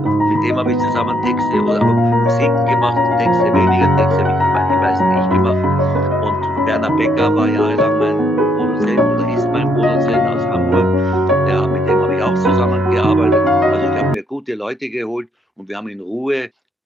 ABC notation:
X:1
M:3/4
L:1/16
Q:1/4=103
K:G#dor
V:1 name="Upright piano"
b a b d B a b a b a b d | a e a c A e a g a e a c | a f a c A f a g a f a c | b d b c B d b a b d b c |
A4 c4 B4 | c6 d2 e4 | A4 c4 A4 | B6 c e d4 |]
V:2 name="Upright piano"
G,,2 D,2 B,4 B,2 G,2 | A,,2 A,2 C4 C2 E,2 | F,,2 C,2 C4 C2 F,2 | F,,2 C,2 C4 C2 D,2 |
(3G,,2 B,2 G2 (3D,2 G2 B,2 (3G2 B,2 G,2 | (3A,,,2 C2 E2 (3C,2 E2 C2 (3E2 C2 E,,2 | (3F,,2 C2 F2 (3C,2 F2 C2 (3F2 C2 F,2 | (3F,,2 C2 F2 (3D,2 F2 C2 (3F2 C2 C,2 |]